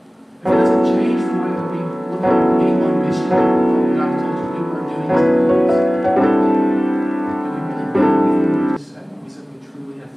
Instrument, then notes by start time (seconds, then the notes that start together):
felt piano
0.45 F#3 B3 C#4
0.51 E4 A4
2.23 F#3 B3 C#4
2.29 E4 A4
3.31 F#3 B3 C#4
3.36 E4 A4
5.09 F#3 B3 C#4
5.14 E4 B4
5.49 F#4 C#5
5.68 B4 E5
6.04 C#5 F#5
6.16 G3 C4 D4
6.22 E4 A4
7.95 G3 C4 D4
8.00 E4 A4